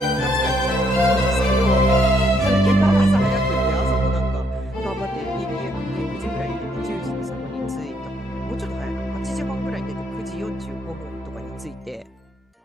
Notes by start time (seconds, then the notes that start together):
Already playing: D2 D3 B4 G6
0.20 C2 C3 C5 A5 A6
0.44 G5 G6
0.69 E5 E6
0.93 F5 F6
1.17 E5 E6
1.41 D5 D6
1.66 C5 E5 C6
1.90 F5 F6
2.15 E5 E6
2.40 G1 G2 D5 D6
2.65 C5 C6
2.91 B4 B5
3.17 C2 C3 C5 E5 C6
4.74 C2 C3 A#3 E4 A4 C5
4.86 C3 A#3
4.98 C2 C3 G3 G4
5.11 C3 A#3
5.23 C2 C3 A#3 F4
5.36 C3 G3
5.48 C2 C3 A#3 E4
5.60 C3 A#3
5.72 C2 C3 G3 D4
5.85 C3 A#3
5.97 C2 C3 A#3 E4
6.10 C3 G3
6.22 C2 C3 A3 F4
6.35 C3 A3
6.48 C2 C3 F3 E4
6.61 C3 A3
6.74 C2 C3 A3 D4
6.89 C3 F3
7.02 C2 C3 A3 C4
7.16 C3 A3
7.30 C2 C3 F3
7.46 C3 A3
7.60 C2 C3 A3
7.75 C3 F3
7.89 C2 C3 G3 E4 C5